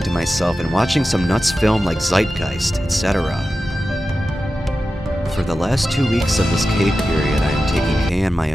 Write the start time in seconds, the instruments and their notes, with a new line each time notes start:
Already playing: clean electric guitar C4, string section A4
0.01 fingered electric bass F1, clean electric guitar F3, string section F3 C4 F4, felt piano C5, lead electric guitar A5, kick, floor tom
0.40 clean electric guitar F3
0.60 floor tom
0.78 clean electric guitar C4, felt piano E5, lead electric guitar G5
0.99 mid tom
1.18 floor tom
1.57 clean electric guitar A4, felt piano D5, lead electric guitar F5, kick, floor tom
1.96 felt piano C5, floor tom
2.15 floor tom, mid tom
2.35 clean electric guitar F3, mid tom
2.54 floor tom
2.73 clean electric guitar C4, felt piano D5, kick, mid tom
2.93 floor tom
3.12 fingered electric bass G1, clean electric guitar G2, string section C4 D4 G4, felt piano E5, lead electric guitar G5, kick, floor tom
3.50 clean electric guitar F3, floor tom
3.70 floor tom
3.90 clean electric guitar C4, felt piano D5
4.09 floor tom, mid tom
4.29 clean electric guitar D4, floor tom
4.67 clean electric guitar G4, felt piano C5, kick, floor tom
5.05 clean electric guitar D4, felt piano D5, floor tom
5.26 floor tom, mid tom
5.44 clean electric guitar F3
5.83 clean electric guitar C4, felt piano C5, lead electric guitar F5
6.21 fingered electric bass A1, distorted electric guitar A2 E3 A3 C4 E4, clean electric guitar A2, string section E4 A4 C5 G5, felt piano C5, lead electric guitar E5, kick, crash
6.31 lead electric guitar E5
6.39 lead electric guitar E5
6.46 lead electric guitar E5
6.54 lead electric guitar E5
6.60 fingered electric bass A1, clean electric guitar C4, lead electric guitar E5, ride
6.69 lead electric guitar E5
6.77 lead electric guitar E5
6.84 lead electric guitar E5
6.92 lead electric guitar E5
6.99 fingered electric bass A1, clean electric guitar G3, felt piano E5, lead electric guitar E5, snare, ride
7.09 lead electric guitar E5
7.16 lead electric guitar E5
7.24 lead electric guitar E5
7.33 lead electric guitar E5
7.38 fingered electric bass A1, distorted electric guitar A2 E3 A3 C4 E4, clean electric guitar C4, lead electric guitar E5, kick, ride
7.47 lead electric guitar E5
7.55 lead electric guitar E5
7.64 lead electric guitar E5
7.71 lead electric guitar E5
7.76 fingered electric bass A1, clean electric guitar E4, felt piano D5, lead electric guitar G5, kick, ride
7.84 lead electric guitar G5
7.93 lead electric guitar G5
8.00 lead electric guitar G5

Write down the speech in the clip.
to myself and watching some nuts film like Zeitgeist, etc. For the last two weeks of this K period, I am taking K on my